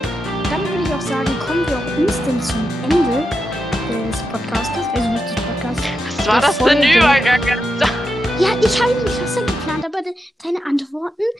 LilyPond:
<<
  \new Staff \with { instrumentName = "Lead electric guitar" } { \time 4/4 \key g \mixolydian \tempo 4 = 146 bes'8 g'8 g'8 f'4 a'8 bes'8 b'8~ | b'4. r4. g''8 f''8 | e''8 c''8 c''8 r4. a''8 g''8 | f''8 d''8 d''8 r4. e''8 d''8~ |
d''8 c''4 bes'2 a'8 | b'2. r4 | }
  \new Staff \with { instrumentName = "Clean electric guitar" } { \time 4/4 \key g \mixolydian <bes d' g'>2.~ <bes d' g'>8 <f b g'>8~ | <f b g'>1 | <e' g'>1 | <d' a'>1 |
<f bes d' g'>2.~ <f bes d' g'>8 r8 | r1 | }
  \new Staff \with { instrumentName = "Clean electric guitar" } { \time 4/4 \key g \mixolydian bes,8 g8 f8 d'8 g'8 g8 g'8 b,8 | b,8 g8 f8 d'8 g'8 g8 g'8 d'8 | a,8 g8 e8 c'8 g'8 g8 g'8 c'8 | f8 c'8 f8 d'8 a'8 c'8 a'8 d'8 |
bes,8 bes8 f8 d'8 g'8 bes8 g'8 b,8 | b,8 g8 f8 d'8 g'8 g8 g'8 d'8 | }
  \new Staff \with { instrumentName = "Picked electric bass" } { \clef bass \time 4/4 \key g \mixolydian bes,,4 d,8 r16 d,8 r16 bes,8. a,,16 b,,8~ | b,,4 d,8. d,8. b,8. b,,8 r16 | a,,4 c,8 r16 c,8 r16 a,8. g,,8 r16 | f,,8 r8 c,8. c,8. f,8. f,,8 r16 |
bes,,4 d,8 r16 d,8 r16 bes,8. bes,,16 b,,8~ | b,,4 d,8. d,8. b,8 e,8 d,8 | }
  \new DrumStaff \with { instrumentName = "Drums" } \drummode { \time 4/4 <hh bd>8 hh8 <hh bd sn>8 hh8 <hh bd>8 hh8 <hh bd sn>8 hh8 | <hh bd>8 hh8 <hh bd sn>8 hh8 <hh bd>8 hh8 <hh bd sn>8 hh8 | <hh bd>8 hh8 <hh bd sn>8 hh8 <hh bd>8 hh8 <hh bd sn>8 hh8 | <hh bd>8 hh8 <hh bd sn>8 hh8 <hh bd>8 hh8 <hh bd sn>8 hh8 |
<hh bd>8 hh8 <hh bd sn>8 hh8 <hh bd>8 hh8 <hh bd sn>8 hh8 | <hh bd>8 hh8 <hh bd sn>8 hh8 <hh bd>8 hh8 <hh bd sn>8 hh8 | }
>>